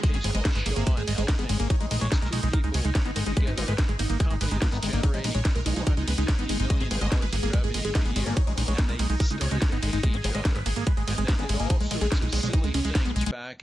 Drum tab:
RD |----x-------x-------x-------x---|----x-------x-------x-------x---|----x-------x-------x-------x---|----x-------x-------x-------x---|
HH |x-x-o-x-x-x-o-x-x-x-o-x-x-x-o-x-|x-x-o-x-x-x-o-x-x-x-o-x-x-x-o-x-|x-x-o-x-x-x-o-x-x-x-o-x-x-x-o-x-|x-x-o-x-x-x-o-x-x-x-o-x-x-x-o-x-|
SD |--------o---------------o-------|--------o---------------o-------|--------o---------------o-------|--------o---------------o-------|
BD |o-------o-------o-------o-------|o-------o-------o-------o-------|o-------o-------o-------o-------|o-------o-------o-------o-------|

RD |----x-------x-------x-------x---|----x-------x-------x-------x---|----x-------x-------x-------x---|----x-------x-------x-----------|
HH |x-x-o-x-x-x-o-x-x-x-o-x-x-x-o-x-|x-x-o-x-x-x-o-x-x-x-o-x-x-x-o-x-|x-x-o-x-x-x-o-x-x-x-o-x-x-x-o-x-|x-x-o-x-x-x-o-x-x-x-o-x-x-x-xxx-|
SD |--------o---------------o-------|--------o---------------o-------|--------o---------------o-------|--------o---------------o-------|
BD |o-------o-------o-------o-------|o-------o-------o-------o-------|o-------o-------o-------o-------|o-------o-------o-------o-------|